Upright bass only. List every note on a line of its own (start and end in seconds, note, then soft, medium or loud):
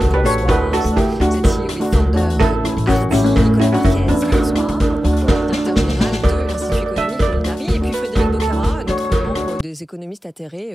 0.01 0.24 C#2 medium
0.24 0.49 A1 medium
0.49 0.76 D2 loud
0.84 1.12 D2 medium
1.20 1.38 D2 medium
1.45 1.81 D3 loud
1.93 2.16 C#2 medium
2.16 2.41 E2 medium
2.41 2.68 A1 loud
2.77 3.04 A1 medium
3.12 3.31 A1 medium
3.37 3.73 A2 loud
3.85 4.09 F#1 medium
4.08 4.32 E2 medium
4.32 4.60 D2 loud
4.69 4.96 D2 medium
5.04 5.23 D2 medium
5.29 5.65 D3 medium
5.77 6.00 C#2 medium
6.00 6.19 A1 medium
6.24 6.79 D2 medium
6.96 7.24 D3 medium
7.32 7.51 D2 medium
7.68 7.86 D2 medium
8.16 8.71 D2 medium
8.89 9.17 D3 medium
9.24 9.43 D2 medium